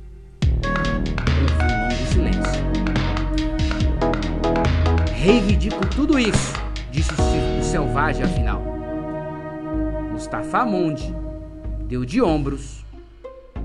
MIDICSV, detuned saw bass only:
0, 0, Header, 1, 2, 480
1, 0, Start_track
1, 0, Tempo, 422535
1, 482, Time_signature, 4, 2, 24, 8
1, 13980, End_track
2, 0, Start_track
2, 0, Title_t, "Detuned saw bass"
2, 0, Program_c, 0, 39
2, 483, Note_on_c, 0, 27, 95
2, 1426, Note_off_c, 0, 27, 0
2, 1443, Note_on_c, 0, 39, 97
2, 1906, Note_off_c, 0, 39, 0
2, 1921, Note_on_c, 0, 27, 98
2, 2385, Note_off_c, 0, 27, 0
2, 2402, Note_on_c, 0, 30, 97
2, 3825, Note_off_c, 0, 30, 0
2, 3842, Note_on_c, 0, 27, 97
2, 4305, Note_off_c, 0, 27, 0
2, 4321, Note_on_c, 0, 28, 101
2, 5265, Note_off_c, 0, 28, 0
2, 5280, Note_on_c, 0, 40, 103
2, 5744, Note_off_c, 0, 40, 0
2, 5761, Note_on_c, 0, 28, 100
2, 6225, Note_off_c, 0, 28, 0
2, 8161, Note_on_c, 0, 27, 96
2, 9556, Note_off_c, 0, 27, 0
2, 13980, End_track
0, 0, End_of_file